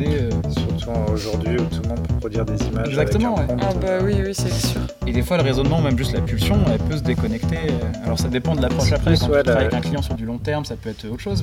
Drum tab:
HH |xxxxxxxxxxxxxxxx|xxxxxxxxxxxxxxxx|xxxxxxxxxxxxxxxx|xxxxxxxxxxxxxxxx|
SD |----oo------o---|----o-------o---|----oo------o---|----o-------o---|
BD |o-------o-----o-|o-------o-o-----|o-------o-----o-|o-------o-o-----|

HH |xxxxxxxxxxxxxxxx|
SD |----oo------o---|
BD |o-------o-----o-|